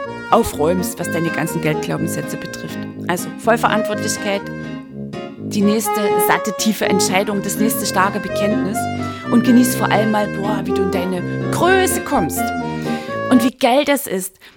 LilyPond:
<<
  \new Staff \with { instrumentName = "Accordion" } { \time 2/4 \key des \major \tempo 4 = 125 bes'8. aes'16 bes'8. r16 | c''4 bes'8 aes'8 | c''4. r8 | r4. ees''8 |
c''8. bes'16 c''8. r16 | r4. des''8 | aes'4 des''8. r16 | \key aes \major aes'8 bes'8 c''8 des''8 |
c''4 ees''8 c''8 | f''8 fes''8 d''8 c''8~ | c''4. r8 | g'8 bes'8 c''8 des''8 |
c''4 g''8 f''8 | bes'8 c''8 des''4 | }
  \new Staff \with { instrumentName = "Steel-string acoustic guitar" } { \time 2/4 \key des \major r8 <bes des' f'>8 r8 <bes des' f'>8 | r8 <aes c' ees'>8 r8 <aes c' ees'>8 | r8 <aes c' ees'>8 r8 <aes c' ees'>8 | r8 <aes c' ees'>8 r8 <aes c' ees'>8 |
r8 <aes c' ees'>8 r8 <aes c' ees'>8 | r8 <aes des' f'>8 r8 <aes des' f'>8 | r8 <aes des' f'>8 r8 <aes des' f'>8 | \key aes \major r8 <aes c' ees'>8 r8 <aes c' ees'>8 |
r8 <a c' f'>8 r8 <a c' f'>8 | r8 <g b d'>8 r8 <g b d'>8 | r8 <g c' ees'>8 r8 <g c' ees'>8 | r8 <g c' f'>8 r8 <g c' f'>8 |
r8 <bes des' f'>8 r8 <bes des' f'>8 | r8 <bes ees' g'>8 r8 <bes ees' g'>8 | }
  \new Staff \with { instrumentName = "Tuba" } { \clef bass \time 2/4 \key des \major bes,,8 r8 f,4 | aes,,8 r8 ees,4 | aes,,8 r8 bes,,8 aes,,8 | aes,,8 r8 ees,4 |
aes,,8 r8 ees,4 | des,8 r8 aes,,4 | r2 | \key aes \major aes,,4 ees,4 |
f,,4 ges,,4 | g,,4 b,,4 | c,4 ees,4 | f,4 c,4 |
f,4 f,4 | ees,4 a,,4 | }
>>